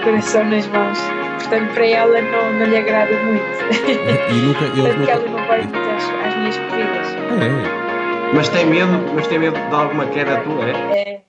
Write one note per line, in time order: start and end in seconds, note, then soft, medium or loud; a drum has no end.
0.00 0.20 C#2 loud
0.00 5.70 C#3 medium
0.00 0.02 F3 loud
0.00 0.17 F3 loud
0.00 0.03 G#3 medium
0.00 1.89 G#3 medium
0.00 0.17 G#3 medium
0.00 0.03 A#3 medium
0.00 1.89 A#3 medium
0.00 0.17 A#3 medium
0.00 0.03 C#4 medium
0.00 0.17 C#4 medium
0.00 1.91 D#4 medium
0.00 0.19 F4 medium
0.00 0.48 F4 medium
0.00 0.03 G#4 loud
0.00 0.13 G#4 medium
0.00 0.17 G#4 loud
0.00 0.12 C#5 medium
0.14 muted clean electric guitar stroke medium
0.25 0.43 C#2 loud
0.25 0.40 F3 medium
0.25 0.40 G#3 medium
0.25 0.41 A#3 medium
0.25 0.41 C#4 medium
0.25 0.37 F4 medium
0.25 0.41 F4 medium
0.25 0.37 G#4 medium
0.25 0.36 C#5 medium
0.37 0.49 F4 medium
0.37 0.49 G#4 medium
0.37 0.50 C#5 medium
0.49 0.67 C#2 loud
0.49 0.64 F3 medium
0.49 0.65 G#3 medium
0.49 0.65 A#3 medium
0.49 0.65 C#4 medium
0.49 0.65 G#4 medium
0.49 muted clean electric guitar stroke soft
0.62 muted clean electric guitar stroke soft
0.73 0.91 C#2 loud
0.73 0.88 F3 medium
0.73 0.88 G#3 medium
0.73 0.88 A#3 medium
0.73 0.89 C#4 medium
0.73 0.91 F4 medium
0.73 1.66 F4 loud
0.73 0.85 G#4 medium
0.73 0.89 A#4 medium
0.73 0.85 C#5 medium
0.86 muted clean electric guitar stroke soft
0.97 1.15 C#2 loud
0.97 1.12 F3 loud
0.97 1.12 G#3 medium
0.97 1.12 A#3 medium
0.97 1.12 C#4 medium
0.97 1.12 G#4 loud
0.97 muted clean electric guitar stroke soft
1.09 1.20 F4 medium
1.09 1.21 G#4 medium
1.09 1.21 C#5 medium
1.20 1.39 D#2 medium
1.20 1.35 F3 medium
1.20 1.36 G#3 medium
1.20 1.36 A#3 medium
1.20 1.36 C#4 medium
1.20 1.35 F4 medium
1.20 1.36 G#4 medium
1.20 1.33 G#4 medium
1.20 1.32 C#5 medium
1.33 muted clean electric guitar stroke medium
1.44 1.62 C#2 loud
1.44 1.59 F3 medium
1.44 1.59 G#3 medium
1.44 1.60 A#3 medium
1.44 1.60 C#4 medium
1.44 1.60 G#4 loud
1.44 muted clean electric guitar stroke soft
1.57 1.68 F4 medium
1.57 1.68 G#4 medium
1.57 1.69 C#5 medium
1.68 1.86 C2 medium
1.68 1.83 F3 medium
1.68 1.83 G#3 medium
1.68 1.83 A#3 medium
1.68 1.84 C#4 medium
1.68 1.82 F4 medium
1.68 1.84 G#4 medium
1.68 1.80 G#4 medium
1.68 1.80 C#5 medium
1.81 muted clean electric guitar stroke soft
1.92 2.10 C#2 loud
1.92 5.69 C3 medium
1.92 2.07 F3 loud
1.92 5.70 G#3 medium
1.92 2.07 G#3 medium
1.92 2.07 C4 medium
1.92 2.09 C#4 medium
1.92 2.07 C#4 medium
1.92 5.70 F4 medium
1.92 2.05 F4 medium
1.92 2.07 G#4 loud
1.92 2.03 C5 loud
1.92 2.85 C5 loud
2.05 muted clean electric guitar stroke soft
2.16 2.34 C#2 loud
2.16 2.31 F3 medium
2.16 2.31 G#3 medium
2.16 2.31 C4 medium
2.16 2.29 C#4 medium
2.16 2.31 C#4 medium
2.16 2.28 F4 medium
2.16 2.31 G#4 medium
2.16 2.27 C5 medium
2.29 2.40 C#4 medium
2.29 2.40 F4 medium
2.29 2.40 C5 medium
2.40 2.58 C#2 medium
2.40 2.54 F3 medium
2.40 2.55 G#3 medium
2.40 2.55 C4 medium
2.40 2.55 C#4 medium
2.40 2.55 G#4 medium
2.40 muted clean electric guitar stroke soft
2.52 muted clean electric guitar stroke medium
2.64 2.81 C#2 loud
2.64 2.78 F3 medium
2.64 2.79 G#3 medium
2.64 2.79 C4 medium
2.64 2.81 C#4 medium
2.64 2.79 C#4 medium
2.64 2.76 F4 medium
2.64 2.79 G#4 loud
2.64 2.75 C5 medium
2.76 muted clean electric guitar stroke soft
2.87 3.11 C#2 loud
2.87 3.02 F3 loud
2.87 3.02 G#3 medium
2.87 3.02 C4 medium
2.87 3.02 C#4 medium
2.87 3.03 G#4 loud
2.87 3.63 C5 loud
2.87 muted clean electric guitar stroke soft
3.00 3.10 C#4 medium
3.00 3.11 F4 medium
3.00 3.11 C5 medium
3.11 3.29 D#2 medium
3.11 3.26 F3 medium
3.11 3.26 G#3 medium
3.11 3.26 C4 medium
3.11 3.25 C#4 medium
3.11 3.26 C#4 medium
3.11 3.23 F4 medium
3.11 3.27 G#4 medium
3.11 3.22 C5 medium
3.23 muted clean electric guitar stroke soft
3.35 3.53 C#2 loud
3.35 3.50 F3 medium
3.35 3.50 G#3 medium
3.35 3.50 C4 medium
3.35 3.51 C#4 medium
3.35 3.51 G#4 medium
3.35 muted clean electric guitar stroke soft
3.47 muted clean electric guitar stroke soft
3.59 3.77 C2 medium
3.59 3.74 F3 medium
3.59 3.74 G#3 medium
3.59 3.74 C4 medium
3.59 3.76 C#4 medium
3.59 3.74 C#4 medium
3.59 3.71 F4 medium
3.59 3.74 F4 medium
3.59 3.86 A#4 loud
3.59 3.70 C5 medium
3.71 muted clean electric guitar stroke soft
3.83 4.00 C#2 loud
3.83 3.98 F3 medium
3.83 3.98 G#3 medium
3.83 3.98 C4 medium
3.83 4.00 C#4 medium
3.83 3.98 C#4 medium
3.83 3.95 F4 medium
3.83 3.98 G#4 loud
3.83 3.94 C5 medium
3.83 4.33 C#5 loud
3.95 muted clean electric guitar stroke medium
4.06 4.24 C#2 loud
4.06 4.21 F3 medium
4.06 4.21 G#3 medium
4.06 4.21 C4 medium
4.06 4.21 C#4 medium
4.06 4.19 C#4 medium
4.06 4.22 F4 medium
4.06 4.18 F4 medium
4.06 4.18 C5 medium
4.19 4.30 C#4 medium
4.19 4.30 F4 medium
4.19 4.31 C5 medium
4.30 4.48 C#2 medium
4.30 4.45 F3 medium
4.30 4.45 G#3 medium
4.30 4.45 C4 medium
4.30 4.45 C#4 medium
4.30 4.45 G#4 medium
4.30 4.55 G#4 loud
4.30 muted clean electric guitar stroke soft
4.43 muted clean electric guitar stroke soft
4.54 4.72 C#2 loud
4.54 4.69 F3 medium
4.54 4.69 G#3 medium
4.54 4.69 C4 medium
4.54 4.71 C#4 medium
4.54 4.69 C#4 medium
4.54 4.66 F4 loud
4.54 4.69 G#4 medium
4.54 5.23 G#4 medium
4.54 4.65 C5 loud
4.66 muted clean electric guitar stroke soft
4.78 4.96 C#2 medium
4.78 4.93 F3 loud
4.78 4.93 G#3 medium
4.78 4.93 C4 medium
4.78 4.93 C#4 medium
4.78 4.93 G#4 loud
4.78 muted clean electric guitar stroke soft
4.90 5.01 C#4 medium
4.90 5.01 F4 medium
4.90 5.02 C5 medium
5.02 5.19 D#2 loud
5.02 5.17 F3 medium
5.02 5.17 G#3 medium
5.02 5.17 C4 medium
5.02 5.15 C#4 medium
5.02 5.17 C#4 medium
5.02 5.13 F4 medium
5.02 5.17 G#4 medium
5.02 5.13 C5 medium
5.14 muted clean electric guitar stroke soft
5.26 5.43 C#2 loud
5.26 5.41 F3 medium
5.26 5.41 G#3 medium
5.26 5.41 C4 medium
5.26 5.41 C#4 medium
5.26 5.41 G#4 loud
5.26 muted clean electric guitar stroke soft
5.38 5.48 C#4 medium
5.38 5.49 F4 medium
5.38 5.49 C5 loud
5.49 5.67 C2 medium
5.49 5.64 F3 medium
5.49 5.64 G#3 medium
5.49 5.65 C4 medium
5.49 5.63 C#4 medium
5.49 5.65 C#4 medium
5.49 5.61 F4 medium
5.49 5.62 F#4 loud
5.49 5.65 G#4 medium
5.49 5.60 C5 medium
5.62 muted clean electric guitar stroke soft
5.73 5.91 C#2 loud
5.73 7.62 C#3 medium
5.73 7.62 F#3 medium
5.73 5.88 F#3 loud
5.73 9.51 A#3 medium
5.73 5.88 A#3 medium
5.73 5.89 C#4 medium
5.73 5.90 D#4 medium
5.73 7.62 D#4 medium
5.73 5.89 D#4 medium
5.73 6.19 F4 loud
5.73 5.85 A#4 medium
5.73 5.89 A#4 loud
5.73 5.84 C#5 medium
5.85 muted clean electric guitar stroke soft
5.96 6.14 C#2 loud
5.96 6.12 F#3 medium
5.96 6.12 A#3 medium
5.96 6.12 C#4 medium
5.96 6.09 D#4 medium
5.96 6.12 D#4 medium
5.96 6.08 A#4 medium
5.96 6.12 A#4 medium
5.96 6.08 C#5 medium
6.09 6.20 D#4 medium
6.09 6.21 A#4 medium
6.09 6.21 C#5 medium
6.20 6.38 C#2 loud
6.20 6.35 F#3 medium
6.20 6.36 A#3 medium
6.20 6.36 C#4 medium
6.20 6.36 D#4 medium
6.20 6.67 F#4 loud
6.20 6.36 A#4 medium
6.20 muted clean electric guitar stroke soft
6.33 muted clean electric guitar stroke medium
6.44 6.62 C#2 loud
6.44 6.59 F#3 medium
6.44 6.59 A#3 medium
6.44 6.59 C#4 medium
6.44 6.62 D#4 medium
6.44 6.60 D#4 medium
6.44 6.60 A#4 medium
6.44 6.57 A#4 medium
6.44 6.56 C#5 loud
6.57 muted clean electric guitar stroke soft
6.68 6.86 C#2 medium
6.68 6.83 F#3 medium
6.68 6.83 A#3 medium
6.68 6.83 C#4 medium
6.68 6.84 D#4 medium
6.68 7.21 F#4 loud
6.68 6.84 A#4 loud
6.68 muted clean electric guitar stroke soft
6.81 6.92 D#4 medium
6.81 6.92 A#4 medium
6.81 6.93 C#5 medium
6.92 7.10 D#2 medium
6.92 7.07 F#3 medium
6.92 7.07 A#3 medium
6.92 7.07 C#4 medium
6.92 7.06 D#4 medium
6.92 7.07 D#4 medium
6.92 7.05 A#4 medium
6.92 7.08 A#4 medium
6.92 7.04 C#5 medium
7.05 muted clean electric guitar stroke medium
7.16 7.34 C#2 loud
7.16 7.31 F#3 medium
7.16 7.31 A#3 medium
7.16 7.31 C#4 medium
7.16 7.32 D#4 medium
7.16 7.68 D#4 loud
7.16 7.32 A#4 medium
7.16 muted clean electric guitar stroke soft
7.29 muted clean electric guitar stroke medium
7.40 7.64 G#1 loud
7.40 7.55 F#3 medium
7.40 7.55 A#3 medium
7.40 7.55 C#4 medium
7.40 7.57 D#4 medium
7.40 7.55 D#4 medium
7.40 7.52 A#4 medium
7.40 7.55 A#4 medium
7.40 7.51 C#5 medium
7.53 muted clean electric guitar stroke medium
7.63 7.81 A#1 loud
7.63 9.53 C#3 medium
7.63 7.78 G#3 medium
7.63 9.53 G#3 medium
7.63 7.78 A#3 medium
7.63 7.79 C#4 medium
7.63 7.81 F4 medium
7.63 9.53 F4 medium
7.63 7.79 F4 medium
7.63 9.32 F4 loud
7.63 7.76 G#4 medium
7.63 7.79 A#4 loud
7.63 7.75 C#5 medium
7.76 muted clean electric guitar stroke soft
7.87 8.05 A#1 loud
7.87 8.02 G#3 medium
7.87 8.02 A#3 medium
7.87 8.02 C#4 medium
7.87 8.00 F4 medium
7.87 8.03 F4 medium
7.87 8.00 G#4 medium
7.87 8.03 A#4 medium
7.87 7.99 C#5 medium
8.00 8.10 F4 medium
8.00 8.11 G#4 medium
8.00 8.11 C#5 medium
8.11 8.29 A#1 medium
8.11 8.26 G#3 medium
8.11 8.26 A#3 medium
8.11 8.26 C#4 medium
8.11 8.27 F4 medium
8.11 8.27 A#4 medium
8.11 muted clean electric guitar stroke soft
8.24 muted clean electric guitar stroke soft
8.35 8.53 A#1 medium
8.35 8.50 G#3 medium
8.35 8.50 A#3 medium
8.35 8.50 C#4 medium
8.35 8.52 F4 medium
8.35 8.50 F4 medium
8.35 8.47 G#4 medium
8.35 8.50 A#4 loud
8.35 8.46 C#5 medium
8.35 8.58 D#5 medium
8.47 muted clean electric guitar stroke soft
8.59 8.77 A#1 loud
8.59 8.74 G#3 loud
8.59 8.74 A#3 loud
8.59 8.74 C#4 loud
8.59 8.74 F4 loud
8.59 8.74 A#4 loud
8.59 8.81 F5 medium
8.59 muted clean electric guitar stroke soft
8.71 8.82 F4 medium
8.71 8.82 G#4 medium
8.71 8.83 C#5 medium
8.82 9.01 C2 medium
8.82 8.97 G#3 loud
8.82 8.97 A#3 medium
8.82 8.98 C#4 medium
8.82 8.96 F4 medium
8.82 8.98 F4 medium
8.82 8.95 G#4 medium
8.82 8.98 A#4 loud
8.82 8.94 C#5 medium
8.82 9.05 F5 medium
8.95 muted clean electric guitar stroke soft
9.06 9.25 A#1 loud
9.06 9.21 G#3 medium
9.06 9.22 A#3 medium
9.06 9.22 C#4 medium
9.06 9.22 F4 medium
9.06 9.22 A#4 medium
9.06 9.29 G#5 medium
9.06 muted clean electric guitar stroke soft
9.18 9.30 F4 medium
9.18 9.30 G#4 medium
9.18 9.31 C#5 medium
9.30 9.48 G#1 medium
9.30 9.45 G#3 medium
9.30 9.45 A#3 medium
9.30 9.45 C#4 medium
9.30 9.44 F4 medium
9.30 9.45 F4 medium
9.30 9.43 G#4 medium
9.30 9.46 A#4 loud
9.30 9.42 C#5 medium
9.30 9.53 A#5 medium
9.43 muted clean electric guitar stroke medium
9.54 9.72 A#1 loud
9.54 10.94 C#3 medium
9.54 9.69 G#3 loud
9.54 10.94 G#3 medium
9.54 10.94 A#3 medium
9.54 9.69 C#4 loud
9.54 10.94 F4 medium
9.54 9.72 F4 medium
9.54 9.69 F4 loud
9.54 9.66 G#4 medium
9.54 9.70 A#4 loud
9.54 9.65 C#5 medium
9.66 muted clean electric guitar stroke soft
9.78 9.93 G#3 medium
9.78 9.93 C#4 medium
9.78 9.90 F4 medium
9.78 9.93 F4 medium
9.78 9.89 G#4 medium
9.78 9.93 A#4 medium
9.78 9.89 C#5 medium
9.90 10.08 A#1 medium
9.90 10.01 F4 medium
9.90 10.02 G#4 medium
9.90 10.02 C#5 medium
10.02 10.17 G#3 medium
10.02 10.17 C#4 medium
10.02 10.17 F4 medium
10.02 10.17 G#4 medium
10.02 muted clean electric guitar stroke soft
10.15 muted clean electric guitar stroke soft
10.26 10.43 A#1 medium
10.26 10.40 G#3 medium
10.26 10.41 C#4 medium
10.26 10.43 F4 medium
10.26 10.41 F4 medium
10.26 10.38 G#4 medium
10.26 10.41 A#4 medium
10.26 10.37 C#5 medium
10.38 muted clean electric guitar stroke soft
10.49 10.67 A#1 medium
10.49 10.64 G#3 medium
10.49 10.64 C#4 medium
10.49 10.65 F4 medium
10.49 10.65 A#4 loud
10.49 muted clean electric guitar stroke soft
10.61 10.72 F4 medium
10.61 10.73 G#4 medium
10.61 10.73 C#5 medium
10.73 10.91 A#1 medium
10.73 10.88 G#3 loud
10.73 10.88 C#4 loud
10.73 10.87 F4 medium
10.73 10.88 F4 loud
10.73 10.85 G#4 medium
10.73 10.89 A#4 loud
10.73 10.84 C#5 medium
10.85 muted clean electric guitar stroke soft